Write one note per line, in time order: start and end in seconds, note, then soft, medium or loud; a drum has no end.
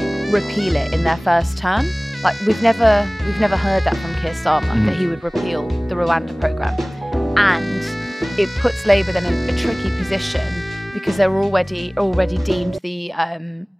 0.00 0.33 C#2 medium
0.00 1.00 B3 medium
0.00 1.01 D4 medium
0.00 1.01 E4 medium
0.00 1.02 G4 medium
0.00 0.25 C#5 medium
0.21 0.38 D5 loud
0.21 shaker soft
0.34 1.06 D2 loud
0.34 0.61 E5 loud
0.34 closed hi-hat medium
0.34 shaker medium
0.57 0.74 F#5 loud
0.57 shaker medium
0.69 1.07 E5 medium
0.69 kick loud
0.69 closed hi-hat medium
0.69 shaker soft
0.92 kick loud
0.92 snare soft
0.92 high conga medium
0.92 shaker medium
1.05 1.62 C2 medium
1.05 snare loud
1.05 closed hi-hat medium
1.05 shaker medium
1.28 shaker soft
1.40 kick medium
1.40 closed hi-hat medium
1.40 low conga medium
1.40 shaker soft
1.64 muted fretless electric bass stroke soft
1.64 shaker soft
1.77 2.33 C#2 medium
1.77 2.16 C#5 loud
1.77 kick loud
1.77 closed hi-hat medium
2.13 2.49 B4 loud
2.13 closed hi-hat medium
2.36 muted fretless electric bass stroke soft
2.48 3.16 F#2 medium
2.48 2.82 B4 loud
2.48 snare loud
2.48 closed hi-hat medium
2.84 3.24 A4 medium
2.84 kick loud
2.84 closed hi-hat medium
3.20 3.76 D#2 medium
3.20 3.93 G#4 medium
3.20 kick medium
3.20 closed hi-hat medium
3.56 kick loud
3.56 closed hi-hat medium
3.79 kick medium
3.91 4.25 C#2 medium
3.91 4.30 F#4 medium
3.91 snare loud
3.91 closed hi-hat medium
4.14 kick medium
4.26 4.61 B1 medium
4.26 4.54 E4 medium
4.26 closed hi-hat medium
4.52 5.23 F#4 medium
4.63 5.19 C#2 loud
4.63 kick loud
4.63 closed hi-hat medium
4.99 closed hi-hat medium
5.34 6.03 B1 medium
5.34 6.36 B3 medium
5.34 6.37 D#4 medium
5.34 6.06 F#4 medium
5.34 6.07 G#4 medium
5.34 snare loud
5.34 closed hi-hat medium
5.70 kick medium
5.70 closed hi-hat medium
6.06 6.62 D#2 medium
6.06 closed hi-hat medium
6.28 closed hi-hat soft
6.42 6.64 F#4 medium
6.42 6.64 D#5 medium
6.42 kick medium
6.42 closed hi-hat medium
6.65 6.99 F#5 medium
6.65 muted fretless electric bass stroke soft
6.65 kick medium
6.65 snare soft
6.78 7.12 C#2 medium
6.78 snare loud
6.78 closed hi-hat medium
7.01 7.35 B4 medium
7.01 7.35 G#5 medium
7.12 8.04 A1 medium
7.12 8.29 B3 loud
7.12 7.21 C#4 medium
7.12 8.30 E4 medium
7.12 8.30 G4 loud
7.12 kick loud
7.12 open hi-hat soft
7.20 8.33 D4 medium
7.49 7.89 G4 loud
7.49 closed hi-hat medium
7.49 shaker medium
7.72 shaker soft
7.84 8.25 A4 loud
7.84 closed hi-hat medium
7.84 shaker medium
8.06 muted fretless electric bass stroke soft
8.06 high conga medium
8.06 shaker soft
8.20 8.88 B1 medium
8.20 snare loud
8.20 closed hi-hat medium
8.20 low conga medium
8.20 shaker medium
8.24 8.60 B4 loud
8.42 high conga medium
8.42 shaker soft
8.56 8.96 C#5 loud
8.56 kick medium
8.56 closed hi-hat medium
8.56 high conga soft
8.56 low conga medium
8.56 shaker soft
8.78 shaker soft
8.91 9.60 A1 medium
8.91 9.32 B4 loud
8.91 kick medium
8.91 closed hi-hat medium
8.91 shaker medium
9.14 closed hi-hat soft
9.14 shaker soft
9.26 10.29 B3 medium
9.26 10.29 D4 medium
9.26 10.30 E4 medium
9.26 10.30 F#4 medium
9.26 kick medium
9.26 closed hi-hat medium
9.26 shaker soft
9.30 10.03 A4 loud
9.50 kick medium
9.50 high conga medium
9.50 shaker medium
9.63 9.97 G1 medium
9.63 snare loud
9.63 closed hi-hat medium
9.63 shaker medium
9.86 kick medium
9.86 shaker soft
9.98 10.33 G#1 medium
9.98 11.43 G4 medium
9.98 closed hi-hat medium
9.98 low conga medium
9.98 shaker soft
10.22 shaker soft
10.34 10.90 A1 loud
10.34 kick loud
10.34 closed hi-hat medium
10.34 shaker medium
10.57 shaker soft
10.70 closed hi-hat medium
10.70 shaker soft
10.93 high conga medium
10.93 shaker soft
11.06 11.77 G1 medium
11.06 snare loud
11.06 closed hi-hat medium
11.06 low conga medium
11.06 shaker medium
11.28 high conga medium
11.28 shaker soft
11.41 closed hi-hat medium
11.41 high conga soft
11.41 low conga medium
11.41 shaker soft
11.64 shaker soft
11.77 12.33 B1 medium
11.77 closed hi-hat medium
11.77 high conga soft
11.77 shaker medium
12.00 closed hi-hat soft
12.00 shaker soft
12.12 12.47 D4 soft
12.12 12.47 B4 medium
12.12 kick loud
12.12 closed hi-hat medium
12.12 shaker soft
12.36 muted fretless electric bass stroke soft
12.36 kick medium
12.36 snare soft
12.36 high conga medium
12.36 shaker medium
12.49 12.78 A1 medium
12.49 12.71 E4 medium
12.49 12.71 C#5 medium
12.49 snare loud
12.49 closed hi-hat medium
12.49 shaker medium
12.71 12.78 F#4 medium
12.71 12.78 D5 medium
12.71 shaker soft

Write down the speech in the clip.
repeal it in their first term? Like we've never we've never heard that from Keir Starmer Mhm. that he would repeal the Rwanda program, and it puts Labour then in a tricky position because they're already already deemed the um,